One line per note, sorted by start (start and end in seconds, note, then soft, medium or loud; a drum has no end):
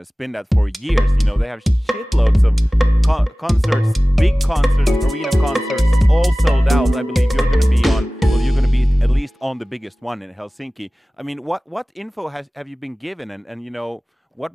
0.52 kick loud
0.75 open hi-hat loud
0.89 1.28 F#1 medium
0.89 cross-stick soft
0.98 cross-stick loud
1.20 open hi-hat loud
1.35 1.41 F#1 medium
1.66 kick medium
1.66 open hi-hat loud
1.89 cross-stick loud
2.12 2.66 A1 loud
2.12 open hi-hat loud
2.27 cross-stick medium
2.35 kick loud
2.58 open hi-hat loud
2.72 3.12 A1 loud
2.72 cross-stick soft
2.81 cross-stick loud
3.04 open hi-hat loud
3.18 3.24 A1 medium
3.27 cross-stick soft
3.49 3.60 D2 medium
3.49 kick loud
3.49 open hi-hat loud
3.64 3.91 A2 medium
3.64 cross-stick medium
3.64 open hi-hat medium
3.72 cross-stick loud
3.95 4.49 F#1 medium
3.95 open hi-hat loud
4.18 4.40 C#5 loud
4.18 7.86 B5 medium
4.18 kick loud
4.18 cabasa soft
4.41 open hi-hat loud
4.41 cabasa loud
4.55 4.95 F#1 loud
4.55 cross-stick soft
4.55 cabasa medium
4.63 cross-stick loud
4.63 cabasa soft
4.87 5.02 A3 medium
4.87 5.02 E4 medium
4.87 5.02 F#4 medium
4.87 5.02 G#4 medium
4.87 5.09 C#5 medium
4.87 open hi-hat loud
4.87 cabasa medium
5.01 5.07 F#1 medium
5.01 cabasa soft
5.09 cabasa soft
5.24 5.52 C#5 loud
5.31 5.77 A3 medium
5.31 5.77 E4 medium
5.31 5.77 F#4 medium
5.31 5.77 G#4 medium
5.31 kick loud
5.31 open hi-hat loud
5.31 cabasa loud
5.47 cabasa medium
5.55 cross-stick loud
5.55 cabasa soft
5.70 5.98 C5 medium
5.78 6.32 A1 loud
5.78 open hi-hat loud
5.78 cabasa medium
5.93 cross-stick medium
5.93 cabasa soft
6.01 kick loud
6.01 cabasa soft
6.24 open hi-hat loud
6.24 cabasa loud
6.39 6.78 A1 loud
6.39 cross-stick soft
6.39 cabasa medium
6.47 6.69 E5 loud
6.47 cross-stick loud
6.47 cabasa soft
6.70 7.83 B3 medium
6.70 7.84 C4 medium
6.70 7.83 G4 medium
6.70 7.84 A4 medium
6.70 open hi-hat loud
6.70 cabasa loud
6.85 6.91 A1 medium
6.85 cabasa medium
6.93 cross-stick soft
6.93 cabasa soft
7.16 7.38 B4 medium
7.16 kick loud
7.16 open hi-hat loud
7.16 cabasa loud
7.30 7.55 E1 loud
7.30 cross-stick medium
7.30 open hi-hat medium
7.30 cabasa medium
7.39 cross-stick loud
7.39 cabasa soft
7.53 7.81 C2 medium
7.53 7.75 A4 medium
7.62 open hi-hat loud
7.62 cabasa medium
7.77 cabasa medium
7.84 8.00 F#1 loud
7.84 8.00 A3 medium
7.84 8.00 E4 medium
7.84 8.00 F#4 medium
7.84 8.00 G#4 loud
7.84 8.00 A4 medium
7.84 kick loud
7.84 snare medium
8.22 9.18 F#1 medium
8.22 11.83 A3 medium
8.22 11.83 E4 medium
8.22 11.83 F#4 medium
8.22 11.84 A4 medium
8.22 11.83 G#5 medium
8.22 kick loud
8.22 crash medium